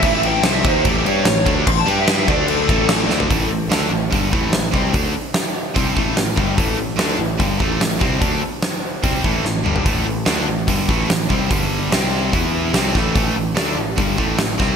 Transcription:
<<
  \new Staff \with { instrumentName = "Lead electric guitar" } { \time 4/4 \key g \lydian \tempo 4 = 146 e''8 g''8 e''8 c''8 g'8 cis''4 r8 | c'''16 a''16 g''16 e''16 g''16 e''16 d''8 a'4 r4 | r1 | r1 |
r1 | r1 | r1 | r1 |
r1 | }
  \new Staff \with { instrumentName = "Distorted electric guitar" } { \clef bass \time 4/4 \key g \lydian <a, e a>4 <c g c'>8 <dis bes dis'>8 <a, e a>8 <g d' g'>8 <a, e>8 <d a d'>8 | <a, e>8 <g d' g'>4 <d a d'>4 <a, e a>4 <d a d'>8 | <a, e a>8 <a, e>8 <d a d'>8 <a, e>8 <g, d g>8 <a, e a>8 <a, e>8 <c g c'>8 | <d a d'>8 r4. <c g c'>8 <a, e a>8 <a, e>8 <g, d g>8 |
<a, e a>8 <a, e>8 <d a d'>8 <a, e>8 <g, d g>8 <a, e a>8 <a, e>8 <c g c'>8 | <d a d'>8 r4. <c g c'>8 <a, e a>8 <a, e>8 <g, d g>8 | <a, e a>8 <a, e>8 <d a d'>8 <a, e>8 <g, d g>8 <a, e a>8 <a, e>8 <c g c'>8 | <g, d g>4 <c g c'>4 <e b e'>4 <c g c'>8 <a, e a>8 |
<a, e a>8 <a, e>8 <d a d'>8 <a, e>8 <g, d g>8 <a, e a>8 <a, e>8 <c g c'>8 | }
  \new Staff \with { instrumentName = "Overdriven electric guitar" } { \clef bass \time 4/4 \key g \lydian <a, e a>4 <c g c'>8 <dis bes dis'>8 <a, e a>8 <g d' g'>8 <a, e>8 <d a d'>8 | <a, e>8 <g d' g'>4 <d a d'>4 <a, e a>4 <d a d'>8 | <a, e a>8 <a, e>8 <d a d'>8 <a, e>8 <g, d g>8 <a, e a>8 <a, e>8 <c g c'>8 | <d a d'>8 r4. <c g c'>8 <a, e a>8 <a, e>8 <g, d g>8 |
<a, e a>8 <a, e>8 <d a d'>8 <a, e>8 <g, d g>8 <a, e a>8 <a, e>8 <c g c'>8 | <d a d'>8 r4. <c g c'>8 <a, e a>8 <a, e>8 <g, d g>8 | <a, e a>8 <a, e>8 <d a d'>8 <a, e>8 <g, d g>8 <a, e a>8 <a, e>8 <c g c'>8 | <g, d g>4 <c g c'>4 <e b e'>4 <c g c'>8 <a, e a>8 |
<a, e a>8 <a, e>8 <d a d'>8 <a, e>8 <g, d g>8 <a, e a>8 <a, e>8 <c g c'>8 | }
  \new Staff \with { instrumentName = "Overdriven electric guitar" } { \clef bass \time 4/4 \key g \lydian <a, e a>4 <c g c'>8 <dis bes dis'>8 <a, e a>8 <g d' g'>8 <a, e>8 <d a d'>8 | <a, e>8 <g d' g'>4 <d a d'>4 <a, e a>4 <d a d'>8 | <a, e a>8 <a, e>8 <d a d'>8 <a, e>8 <g, d g>8 <a, e a>8 <a, e>8 <c g c'>8 | <d a d'>8 r4. <c g c'>8 <a, e a>8 <a, e>8 <g, d g>8 |
<a, e a>8 <a, e>8 <d a d'>8 <a, e>8 <g, d g>8 <a, e a>8 <a, e>8 <c g c'>8 | <d a d'>8 r4. <c g c'>8 <a, e a>8 <a, e>8 <g, d g>8 | <a, e a>8 <a, e>8 <d a d'>8 <a, e>8 <g, d g>8 <a, e a>8 <a, e>8 <c g c'>8 | <g, d g>4 <c g c'>4 <e b e'>4 <c g c'>8 <a, e a>8 |
<a, e a>8 <a, e>8 <d a d'>8 <a, e>8 <g, d g>8 <a, e a>8 <a, e>8 <c g c'>8 | }
  \new Staff \with { instrumentName = "Picked electric bass" } { \clef bass \time 4/4 \key g \lydian a,,4 c,8 dis,8 a,,8 g,8 a,,8 d,8 | a,,8 g,4 d,4 a,,4 d,8 | a,,8 a,,8 d,8 a,,8 g,,8 a,,8 a,,8 c,8 | d,8 r4. c,8 a,,8 a,,8 g,,8 |
a,,8 a,,8 d,8 a,,8 g,,8 a,,8 a,,8 c,8 | d,8 r4. c,8 a,,8 a,,8 g,,8 | a,,8 a,,8 d,8 a,,8 g,,8 a,,8 a,,8 c,8 | g,,4 c,4 e,4 c,8 a,,8 |
a,,8 a,,8 d,8 a,,8 g,,8 a,,8 a,,8 c,8 | }
  \new DrumStaff \with { instrumentName = "Drums" } \drummode { \time 4/4 <cymc bd>8 cymc8 <cymc sn>8 <cymc bd>8 <cymc bd>8 cymc8 <cymc sn>8 <cymc bd>8 | <cymc bd>8 cymc8 <cymc sn>8 <cymc bd>8 cymc8 <cymc bd>8 <cymc sn>8 sn16 tomfh16 | <hho bd>4 <hho sn>4 <hho bd>8 bd8 <hho sn>8 bd8 | <hho bd>4 <hho sn>4 <hho bd>8 bd8 <hho sn>8 bd8 |
<hho bd>4 <hho sn>4 <hho bd>8 bd8 <hho sn>8 bd8 | <hho bd>4 <hho sn>4 <hho bd>8 bd8 sn8 toml16 tomfh16 | <hho bd>4 <hho sn>4 <hho bd>8 bd8 <hho sn>8 bd8 | <hho bd>4 <hho sn>4 <hho bd>4 <hho sn>8 <bd sn>8 |
<hho bd>4 <hho sn>4 <hho bd>8 bd8 <hho sn>8 <bd sn>8 | }
>>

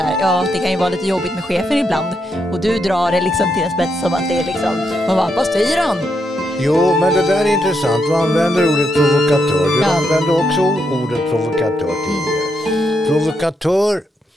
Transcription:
<<
  \new Staff \with { instrumentName = "Violin" } { \time 3/4 \key a \minor \tempo 4 = 81 a''8 g''8 f''4 e''4 | r4 a''4 g''4 | f''8 e''8 d''4 c''4 | a''8 g''8 a''16 b''8 c'''16 d'''8 e'''8 |
f'''8 e'''8 d'''16 c'''8 b''16 a''8 b''8 | r4 bis''4 gis''8. fis''16 | }
  \new Staff \with { instrumentName = "Nylon-string guitar" } { \time 3/4 \key a \minor c8 a'8 b'8 a'8 a8 a'8 | f,8 c''8 d''8 c''8 c'8 c''8 | a,8 c''8 d''8 c''8 c'8 c''8 | d8 a'8 b'8 a'8 a8 a'8 |
d8 b'8 c''8 b'8 b8 b'8 | dis8 a'8 b'8 a'8 a8 a'8 | }
>>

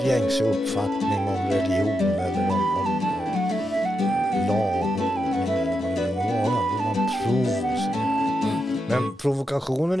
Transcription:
<<
  \new Staff \with { instrumentName = "Flute" } { \time 6/8 \key a \mixolydian \tempo 4. = 122 cis''2~ cis''8 a''8 | a''8 g''8 fis''8 e''8 e''8 e''8 | d''8 fis''8 g''8 b''4 a''8 | a''16. a''32 g''8 fis''8 e''8 e''8 fis''8 |
g''4 fis''8 g''4 a''8 | a''8 g''8 fis''8 e''8 e''8 e''8 | d''8 fis''8 g''8 b''4 a''8 | a''8 g''8 r8 e''8 fis''8 g''8 |
a''2 r4 | cis'''8 r2 r8 | }
  \new Staff \with { instrumentName = "Steel-string acoustic guitar" } { \time 6/8 \key a \mixolydian <a cis' e' b'>8 <a cis' e' b'>16 <cis' e' b'>8 <cis' e' b'>16 <a cis' e' b'>8 <a cis' e' b'>16 <cis' e' b'>8 <cis' e' b'>16 | <a, a cis' e' a'>16 <cis' e' a'>8 <cis' e' a'>16 <a cis' e' a'>8 <a, a cis' e' a'>16 <cis' e' a'>8 <cis' e' a'>16 <a cis' e' a'>8 | <g b d' g'>16 <b d' g'>8 <b d' g'>16 <g b d' g'>8 <g b d' g'>16 <b d' g'>8 <b d' g'>16 <g b d' g'>8 | <fis a d' e'>16 <a d' e'>8 <a d' e'>16 <fis a d' e'>8 <fis a d' e'>16 <a d' e'>8 <a d' e'>16 <fis a d' e'>8 |
<g b d' g'>16 <b d' g'>8 <b d' g'>16 <g b d' g'>8 <g b d' g'>16 <b d' g'>8 <b d' g'>16 <g b d' g'>8 | <a cis' e' b'>16 <cis' e' b'>8 <cis' e' b'>16 <a cis' e' b'>8 <a cis' e' b'>16 <cis' e' b'>8 <cis' e' b'>16 <a cis' e' b'>8 | <b d' fis' b'>16 <d' fis' b'>8 <d' fis' b'>16 <b d' fis' b'>8 <b d' fis' b'>16 <d' fis' b'>8 <d' fis' b'>16 <b d' fis' b'>8 | <g b d' g'>16 <b d' g'>8 <b d' g'>16 <g b d' g'>8 <g b d' g'>16 <b d' g'>8 <b d' g'>16 <g b d' g'>8 |
<a, e a cis' e'>16 <a cis' e'>8 <a cis' e'>16 <e a cis' e'>8 <a, e a cis' e'>16 <a cis' e'>8 <a cis' e'>16 <e a cis' e'>8 | <a, e a cis' e'>8 r2 r8 | }
>>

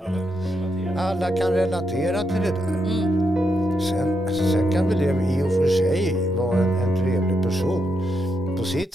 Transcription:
\new Staff \with { instrumentName = "Harp" } { \time 6/8 \key fis \major \tempo 4. = 56 << { r4. ais'4.~ | ais'4. b'4. | r4. ais'4.~ | ais'4. b'4. | } \\ { fis,8 cis'8 eis'4 eis'8 cis'8 | fis,8 dis'8 eis'4 eis'8 dis'8 | fis,8 cis'8 gis'4 gis'8 cis'8 | fis,8 cis'8 gis'4 gis'8 cis'8 | } >> }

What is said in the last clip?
Alla vidare. kunde relatera. Alla kan relatera till det där. Sen, sen kan väl det i och för sig vara en, en trevlig person på sitt